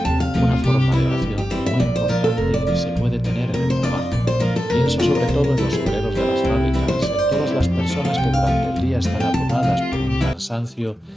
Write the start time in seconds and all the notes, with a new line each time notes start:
0.05 D#2 C3 A5
0.20 F5
0.34 D2 F3 A3 C4 F4
0.49 C4 F4
0.63 C2 C3 G4
0.79 G4
0.92 E3 G3 C4 E4
1.08 G4
1.21 G1 G2
1.38 G4
1.50 E3 G3 C4 E4 C5
1.66 C4 E4 E5
1.80 A#1 A#2 D5
1.96 C5
2.08 F3 A#3 D4 F4 A#4
2.24 A4
2.38 F1 F2 A#4
2.54 D5
2.67 F3 A#3 D4 F4
2.95 A#1 A#2
3.24 F3 A#3 D4 F4
3.53 F1 F2 A#4
3.70 C5
3.82 F3 A#3 D4 F4 D5
3.98 D4 F4 D#5
4.11 A#1 A#2 D5
4.27 C5
4.40 F3 A#3 D4 F4 A#4
4.55 D4 F4 A4
4.70 F1 F2 A#4
4.86 D4
4.99 F3 A#3 D4 F4
5.15 A#4
5.28 C2 C3 C5
5.44 A#4
5.57 E3 G3 C4 E4 A4
5.73 G#4
5.86 G1 G2 G4
6.15 E3 G3 C4 E4 C5
6.44 C2 C3 E4
6.74 E3 G3 C4 E4
6.88 C4 E4 C5
7.02 G1 G2 D5
7.18 C5
7.31 E3 G3 C4 E4
7.46 C4 E4 G4
7.51 E4
7.60 F2 F4
7.71 G4
7.80 A4
7.89 F3 A3 C4 F4
8.05 F5
8.17 C2 C3 G5
8.33 F5
8.47 F3 A3 C4 F4
8.62 C4 F4
8.76 F2
9.04 F3 A3 C4 F4
9.20 C4 F4 G5
9.34 C2 C3 A5
9.49 F5
9.63 F3 A3 C4 F4
9.79 F4
9.92 C2 C3 G4
10.08 G4
10.21 E3 G3 C4 E4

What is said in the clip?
una forma de oración muy importante se puede tener en el trabajo. Pienso sobre todo en los obreros de las fábricas, en todas las personas que durante el día están abrumadas por un cansancio